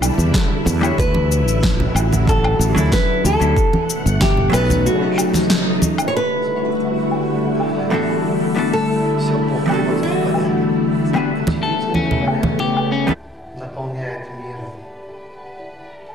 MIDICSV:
0, 0, Header, 1, 7, 480
1, 0, Start_track
1, 0, Tempo, 645161
1, 734, Time_signature, 4, 2, 24, 8
1, 9787, End_track
2, 0, Start_track
2, 0, Title_t, "Nylon-string guitar"
2, 0, Program_c, 0, 24
2, 740, Note_on_c, 0, 71, 104
2, 1428, Note_off_c, 0, 71, 0
2, 1703, Note_on_c, 0, 69, 98
2, 2149, Note_off_c, 0, 69, 0
2, 2181, Note_on_c, 0, 71, 114
2, 2423, Note_off_c, 0, 71, 0
2, 2426, Note_on_c, 0, 69, 101
2, 3111, Note_off_c, 0, 69, 0
2, 3138, Note_on_c, 0, 67, 87
2, 3374, Note_off_c, 0, 67, 0
2, 3377, Note_on_c, 0, 71, 105
2, 3618, Note_on_c, 0, 66, 78
2, 3623, Note_off_c, 0, 71, 0
2, 4307, Note_off_c, 0, 66, 0
2, 4522, Note_on_c, 0, 73, 81
2, 4573, Note_off_c, 0, 73, 0
2, 4587, Note_on_c, 0, 71, 94
2, 6497, Note_on_c, 0, 69, 80
2, 6558, Note_off_c, 0, 71, 0
2, 7426, Note_off_c, 0, 69, 0
2, 7462, Note_on_c, 0, 66, 67
2, 8149, Note_off_c, 0, 66, 0
2, 9787, End_track
3, 0, Start_track
3, 0, Title_t, "Clean electric guitar"
3, 0, Program_c, 1, 27
3, 8651, Note_on_c, 1, 69, 68
3, 8869, Note_off_c, 1, 69, 0
3, 8893, Note_on_c, 1, 61, 65
3, 9111, Note_off_c, 1, 61, 0
3, 9374, Note_on_c, 1, 67, 68
3, 9591, Note_off_c, 1, 67, 0
3, 9613, Note_on_c, 1, 61, 85
3, 9746, Note_off_c, 1, 61, 0
3, 9787, End_track
4, 0, Start_track
4, 0, Title_t, "Hollow-body jazz guitar"
4, 0, Program_c, 2, 26
4, 0, Note_on_c, 2, 55, 84
4, 0, Note_on_c, 2, 62, 73
4, 0, Note_on_c, 2, 64, 73
4, 0, Note_on_c, 2, 71, 89
4, 0, Note_on_c, 2, 78, 76
4, 574, Note_off_c, 2, 55, 0
4, 583, Note_off_c, 2, 62, 0
4, 590, Note_off_c, 2, 64, 0
4, 597, Note_off_c, 2, 78, 0
4, 604, Note_off_c, 2, 71, 0
4, 604, Note_on_c, 2, 55, 86
4, 612, Note_on_c, 2, 62, 75
4, 619, Note_on_c, 2, 64, 79
4, 624, Note_on_c, 2, 66, 79
4, 632, Note_on_c, 2, 73, 92
4, 714, Note_off_c, 2, 55, 0
4, 718, Note_off_c, 2, 62, 0
4, 721, Note_off_c, 2, 64, 0
4, 724, Note_off_c, 2, 66, 0
4, 728, Note_off_c, 2, 73, 0
4, 2043, Note_on_c, 2, 54, 85
4, 2053, Note_on_c, 2, 61, 82
4, 2059, Note_on_c, 2, 62, 80
4, 2067, Note_on_c, 2, 64, 82
4, 2074, Note_on_c, 2, 69, 101
4, 2501, Note_off_c, 2, 54, 0
4, 2506, Note_off_c, 2, 61, 0
4, 2509, Note_off_c, 2, 62, 0
4, 2513, Note_off_c, 2, 64, 0
4, 2516, Note_off_c, 2, 69, 0
4, 2526, Note_on_c, 2, 54, 82
4, 2532, Note_on_c, 2, 61, 78
4, 2540, Note_on_c, 2, 62, 73
4, 2548, Note_on_c, 2, 64, 69
4, 2555, Note_on_c, 2, 69, 90
4, 2635, Note_off_c, 2, 54, 0
4, 2638, Note_off_c, 2, 61, 0
4, 2642, Note_off_c, 2, 62, 0
4, 2646, Note_off_c, 2, 64, 0
4, 2649, Note_off_c, 2, 69, 0
4, 3345, Note_on_c, 2, 54, 85
4, 3360, Note_on_c, 2, 59, 75
4, 3372, Note_on_c, 2, 61, 75
4, 3389, Note_on_c, 2, 63, 78
4, 3404, Note_on_c, 2, 69, 93
4, 4413, Note_off_c, 2, 54, 0
4, 4421, Note_off_c, 2, 59, 0
4, 4427, Note_off_c, 2, 61, 0
4, 4435, Note_off_c, 2, 63, 0
4, 4443, Note_off_c, 2, 69, 0
4, 5879, Note_on_c, 2, 40, 80
4, 5886, Note_on_c, 2, 55, 74
4, 5892, Note_on_c, 2, 59, 71
4, 5900, Note_on_c, 2, 62, 71
4, 5903, Note_on_c, 2, 66, 68
4, 5909, Note_on_c, 2, 69, 87
4, 6339, Note_off_c, 2, 40, 0
4, 6342, Note_off_c, 2, 55, 0
4, 6345, Note_off_c, 2, 59, 0
4, 6349, Note_off_c, 2, 62, 0
4, 6351, Note_off_c, 2, 66, 0
4, 6354, Note_off_c, 2, 69, 0
4, 6358, Note_on_c, 2, 40, 71
4, 6365, Note_on_c, 2, 55, 60
4, 6370, Note_on_c, 2, 59, 61
4, 6375, Note_on_c, 2, 62, 63
4, 6384, Note_on_c, 2, 66, 66
4, 6389, Note_on_c, 2, 69, 77
4, 6475, Note_off_c, 2, 40, 0
4, 6479, Note_off_c, 2, 55, 0
4, 6481, Note_off_c, 2, 59, 0
4, 6484, Note_off_c, 2, 62, 0
4, 6488, Note_off_c, 2, 66, 0
4, 6491, Note_off_c, 2, 69, 0
4, 7185, Note_on_c, 2, 40, 73
4, 7199, Note_on_c, 2, 55, 69
4, 7209, Note_on_c, 2, 59, 67
4, 7223, Note_on_c, 2, 62, 70
4, 7231, Note_on_c, 2, 66, 68
4, 7245, Note_on_c, 2, 69, 84
4, 8253, Note_off_c, 2, 40, 0
4, 8260, Note_off_c, 2, 55, 0
4, 8265, Note_off_c, 2, 59, 0
4, 8272, Note_off_c, 2, 62, 0
4, 8276, Note_off_c, 2, 66, 0
4, 8282, Note_on_c, 2, 40, 76
4, 8283, Note_off_c, 2, 69, 0
4, 8288, Note_on_c, 2, 55, 71
4, 8294, Note_on_c, 2, 59, 71
4, 8301, Note_on_c, 2, 62, 70
4, 8304, Note_on_c, 2, 66, 68
4, 8310, Note_on_c, 2, 71, 81
4, 8393, Note_off_c, 2, 40, 0
4, 8396, Note_off_c, 2, 55, 0
4, 8399, Note_off_c, 2, 59, 0
4, 8402, Note_off_c, 2, 62, 0
4, 8404, Note_off_c, 2, 66, 0
4, 8407, Note_off_c, 2, 71, 0
4, 9723, Note_on_c, 2, 55, 79
4, 9728, Note_on_c, 2, 59, 73
4, 9738, Note_on_c, 2, 61, 78
4, 9743, Note_on_c, 2, 64, 69
4, 9749, Note_on_c, 2, 69, 91
4, 9787, Note_off_c, 2, 55, 0
4, 9787, Note_off_c, 2, 59, 0
4, 9787, Note_off_c, 2, 61, 0
4, 9787, Note_off_c, 2, 64, 0
4, 9787, Note_off_c, 2, 69, 0
4, 9787, End_track
5, 0, Start_track
5, 0, Title_t, "String machine"
5, 0, Program_c, 3, 50
5, 0, Note_on_c, 3, 50, 74
5, 0, Note_on_c, 3, 55, 72
5, 0, Note_on_c, 3, 64, 84
5, 714, Note_off_c, 3, 50, 0
5, 716, Note_off_c, 3, 55, 0
5, 727, Note_on_c, 3, 50, 73
5, 727, Note_on_c, 3, 54, 70
5, 2626, Note_off_c, 3, 64, 0
5, 2632, Note_off_c, 3, 50, 0
5, 2632, Note_off_c, 3, 54, 0
5, 2655, Note_on_c, 3, 78, 86
5, 2657, Note_on_c, 3, 47, 72
5, 2657, Note_on_c, 3, 57, 66
5, 3605, Note_off_c, 3, 78, 0
5, 3606, Note_off_c, 3, 47, 0
5, 3612, Note_on_c, 3, 49, 70
5, 3612, Note_on_c, 3, 63, 85
5, 4554, Note_off_c, 3, 57, 0
5, 4563, Note_on_c, 3, 57, 65
5, 4564, Note_off_c, 3, 49, 0
5, 4564, Note_off_c, 3, 63, 0
5, 4566, Note_on_c, 3, 50, 70
5, 4566, Note_on_c, 3, 55, 66
5, 4567, Note_on_c, 3, 64, 62
5, 4567, Note_on_c, 3, 66, 81
5, 6471, Note_off_c, 3, 66, 0
5, 8380, Note_off_c, 3, 50, 0
5, 8381, Note_off_c, 3, 55, 0
5, 8381, Note_off_c, 3, 64, 0
5, 8410, Note_on_c, 3, 49, 73
5, 8413, Note_on_c, 3, 59, 65
5, 9787, Note_off_c, 3, 49, 0
5, 9787, Note_off_c, 3, 57, 0
5, 9787, Note_off_c, 3, 59, 0
5, 9787, End_track
6, 0, Start_track
6, 0, Title_t, "Fretless electric bass"
6, 0, Program_c, 4, 35
6, 133, Note_on_c, 4, 40, 81
6, 221, Note_off_c, 4, 40, 0
6, 491, Note_on_c, 4, 40, 91
6, 671, Note_off_c, 4, 40, 0
6, 731, Note_on_c, 4, 38, 99
6, 1091, Note_off_c, 4, 38, 0
6, 1091, Note_on_c, 4, 33, 81
6, 1402, Note_off_c, 4, 33, 0
6, 1448, Note_on_c, 4, 33, 94
6, 1882, Note_off_c, 4, 33, 0
6, 1929, Note_on_c, 4, 33, 93
6, 2022, Note_off_c, 4, 33, 0
6, 2055, Note_on_c, 4, 38, 92
6, 2142, Note_off_c, 4, 38, 0
6, 2413, Note_on_c, 4, 38, 88
6, 2505, Note_off_c, 4, 38, 0
6, 2536, Note_on_c, 4, 38, 102
6, 2623, Note_off_c, 4, 38, 0
6, 3018, Note_on_c, 4, 31, 88
6, 3325, Note_off_c, 4, 31, 0
6, 3373, Note_on_c, 4, 35, 97
6, 3614, Note_off_c, 4, 35, 0
6, 9787, End_track
7, 0, Start_track
7, 0, Title_t, "Drums"
7, 15, Note_on_c, 9, 77, 57
7, 22, Note_on_c, 9, 69, 67
7, 89, Note_off_c, 9, 77, 0
7, 97, Note_off_c, 9, 69, 0
7, 138, Note_on_c, 9, 63, 65
7, 144, Note_on_c, 9, 69, 41
7, 212, Note_off_c, 9, 63, 0
7, 219, Note_off_c, 9, 69, 0
7, 252, Note_on_c, 9, 36, 103
7, 254, Note_on_c, 9, 38, 94
7, 262, Note_on_c, 9, 69, 31
7, 326, Note_off_c, 9, 36, 0
7, 329, Note_off_c, 9, 38, 0
7, 336, Note_off_c, 9, 69, 0
7, 495, Note_on_c, 9, 63, 86
7, 501, Note_on_c, 9, 69, 75
7, 570, Note_off_c, 9, 63, 0
7, 575, Note_off_c, 9, 69, 0
7, 618, Note_on_c, 9, 77, 74
7, 626, Note_on_c, 9, 69, 39
7, 693, Note_off_c, 9, 77, 0
7, 700, Note_off_c, 9, 69, 0
7, 731, Note_on_c, 9, 36, 100
7, 743, Note_on_c, 9, 69, 30
7, 806, Note_off_c, 9, 36, 0
7, 817, Note_off_c, 9, 69, 0
7, 852, Note_on_c, 9, 63, 83
7, 926, Note_off_c, 9, 63, 0
7, 981, Note_on_c, 9, 69, 67
7, 1055, Note_off_c, 9, 69, 0
7, 1103, Note_on_c, 9, 69, 40
7, 1177, Note_off_c, 9, 69, 0
7, 1212, Note_on_c, 9, 36, 97
7, 1213, Note_on_c, 9, 63, 56
7, 1215, Note_on_c, 9, 38, 94
7, 1222, Note_on_c, 9, 69, 29
7, 1286, Note_off_c, 9, 36, 0
7, 1288, Note_off_c, 9, 63, 0
7, 1290, Note_off_c, 9, 38, 0
7, 1297, Note_off_c, 9, 69, 0
7, 1338, Note_on_c, 9, 64, 71
7, 1413, Note_off_c, 9, 64, 0
7, 1455, Note_on_c, 9, 77, 74
7, 1463, Note_on_c, 9, 69, 66
7, 1530, Note_off_c, 9, 77, 0
7, 1537, Note_off_c, 9, 69, 0
7, 1581, Note_on_c, 9, 63, 90
7, 1587, Note_on_c, 9, 69, 41
7, 1656, Note_off_c, 9, 63, 0
7, 1661, Note_off_c, 9, 69, 0
7, 1692, Note_on_c, 9, 36, 99
7, 1703, Note_on_c, 9, 69, 31
7, 1767, Note_off_c, 9, 36, 0
7, 1778, Note_off_c, 9, 69, 0
7, 1818, Note_on_c, 9, 77, 76
7, 1893, Note_off_c, 9, 77, 0
7, 1942, Note_on_c, 9, 69, 73
7, 2017, Note_off_c, 9, 69, 0
7, 2054, Note_on_c, 9, 63, 58
7, 2065, Note_on_c, 9, 69, 39
7, 2128, Note_off_c, 9, 63, 0
7, 2140, Note_off_c, 9, 69, 0
7, 2172, Note_on_c, 9, 36, 103
7, 2175, Note_on_c, 9, 38, 99
7, 2183, Note_on_c, 9, 69, 31
7, 2246, Note_off_c, 9, 36, 0
7, 2250, Note_off_c, 9, 38, 0
7, 2257, Note_off_c, 9, 69, 0
7, 2419, Note_on_c, 9, 63, 72
7, 2421, Note_on_c, 9, 69, 65
7, 2494, Note_off_c, 9, 63, 0
7, 2495, Note_off_c, 9, 69, 0
7, 2541, Note_on_c, 9, 69, 37
7, 2615, Note_off_c, 9, 69, 0
7, 2652, Note_on_c, 9, 36, 98
7, 2660, Note_on_c, 9, 69, 29
7, 2727, Note_off_c, 9, 36, 0
7, 2735, Note_off_c, 9, 69, 0
7, 2778, Note_on_c, 9, 63, 84
7, 2852, Note_off_c, 9, 63, 0
7, 2900, Note_on_c, 9, 69, 67
7, 2975, Note_off_c, 9, 69, 0
7, 3025, Note_on_c, 9, 69, 43
7, 3099, Note_off_c, 9, 69, 0
7, 3131, Note_on_c, 9, 38, 99
7, 3132, Note_on_c, 9, 36, 94
7, 3132, Note_on_c, 9, 63, 54
7, 3138, Note_on_c, 9, 69, 29
7, 3205, Note_off_c, 9, 38, 0
7, 3206, Note_off_c, 9, 36, 0
7, 3206, Note_off_c, 9, 63, 0
7, 3212, Note_off_c, 9, 69, 0
7, 3253, Note_on_c, 9, 64, 68
7, 3328, Note_off_c, 9, 64, 0
7, 3371, Note_on_c, 9, 77, 76
7, 3378, Note_on_c, 9, 69, 71
7, 3446, Note_off_c, 9, 77, 0
7, 3453, Note_off_c, 9, 69, 0
7, 3497, Note_on_c, 9, 63, 83
7, 3498, Note_on_c, 9, 64, 76
7, 3502, Note_on_c, 9, 69, 38
7, 3571, Note_off_c, 9, 63, 0
7, 3572, Note_off_c, 9, 64, 0
7, 3576, Note_off_c, 9, 69, 0
7, 3620, Note_on_c, 9, 69, 32
7, 3694, Note_off_c, 9, 69, 0
7, 3853, Note_on_c, 9, 77, 58
7, 3860, Note_on_c, 9, 69, 74
7, 3927, Note_off_c, 9, 77, 0
7, 3935, Note_off_c, 9, 69, 0
7, 3970, Note_on_c, 9, 63, 60
7, 3975, Note_on_c, 9, 38, 30
7, 3982, Note_on_c, 9, 69, 41
7, 4044, Note_off_c, 9, 63, 0
7, 4049, Note_off_c, 9, 38, 0
7, 4056, Note_off_c, 9, 69, 0
7, 4091, Note_on_c, 9, 38, 100
7, 4098, Note_on_c, 9, 69, 31
7, 4165, Note_off_c, 9, 38, 0
7, 4172, Note_off_c, 9, 69, 0
7, 4329, Note_on_c, 9, 63, 95
7, 4336, Note_on_c, 9, 69, 73
7, 4403, Note_off_c, 9, 63, 0
7, 4411, Note_off_c, 9, 69, 0
7, 4452, Note_on_c, 9, 77, 76
7, 4459, Note_on_c, 9, 69, 37
7, 4526, Note_off_c, 9, 77, 0
7, 4533, Note_off_c, 9, 69, 0
7, 4578, Note_on_c, 9, 69, 28
7, 4652, Note_off_c, 9, 69, 0
7, 4817, Note_on_c, 9, 69, 62
7, 4892, Note_off_c, 9, 69, 0
7, 5292, Note_on_c, 9, 77, 68
7, 5299, Note_on_c, 9, 69, 59
7, 5366, Note_off_c, 9, 77, 0
7, 5374, Note_off_c, 9, 69, 0
7, 5653, Note_on_c, 9, 77, 66
7, 5727, Note_off_c, 9, 77, 0
7, 5778, Note_on_c, 9, 69, 62
7, 5853, Note_off_c, 9, 69, 0
7, 6737, Note_on_c, 9, 69, 66
7, 6812, Note_off_c, 9, 69, 0
7, 7212, Note_on_c, 9, 77, 65
7, 7219, Note_on_c, 9, 69, 63
7, 7286, Note_off_c, 9, 77, 0
7, 7293, Note_off_c, 9, 69, 0
7, 7694, Note_on_c, 9, 77, 53
7, 7702, Note_on_c, 9, 69, 68
7, 7769, Note_off_c, 9, 77, 0
7, 7776, Note_off_c, 9, 69, 0
7, 8178, Note_on_c, 9, 69, 68
7, 8252, Note_off_c, 9, 69, 0
7, 8295, Note_on_c, 9, 77, 66
7, 8302, Note_on_c, 9, 69, 37
7, 8369, Note_off_c, 9, 77, 0
7, 8376, Note_off_c, 9, 69, 0
7, 8534, Note_on_c, 9, 63, 88
7, 8537, Note_on_c, 9, 60, 67
7, 8608, Note_off_c, 9, 63, 0
7, 8612, Note_off_c, 9, 60, 0
7, 8885, Note_on_c, 9, 60, 43
7, 8887, Note_on_c, 9, 63, 59
7, 8960, Note_off_c, 9, 60, 0
7, 8962, Note_off_c, 9, 63, 0
7, 9010, Note_on_c, 9, 64, 68
7, 9084, Note_off_c, 9, 64, 0
7, 9133, Note_on_c, 9, 77, 62
7, 9140, Note_on_c, 9, 69, 67
7, 9208, Note_off_c, 9, 77, 0
7, 9215, Note_off_c, 9, 69, 0
7, 9249, Note_on_c, 9, 64, 76
7, 9253, Note_on_c, 9, 63, 81
7, 9264, Note_on_c, 9, 69, 40
7, 9324, Note_off_c, 9, 64, 0
7, 9327, Note_off_c, 9, 63, 0
7, 9339, Note_off_c, 9, 69, 0
7, 9368, Note_on_c, 9, 60, 69
7, 9442, Note_off_c, 9, 60, 0
7, 9499, Note_on_c, 9, 77, 68
7, 9573, Note_off_c, 9, 77, 0
7, 9619, Note_on_c, 9, 69, 70
7, 9694, Note_off_c, 9, 69, 0
7, 9732, Note_on_c, 9, 60, 42
7, 9738, Note_on_c, 9, 63, 58
7, 9787, Note_off_c, 9, 60, 0
7, 9787, Note_off_c, 9, 63, 0
7, 9787, End_track
0, 0, End_of_file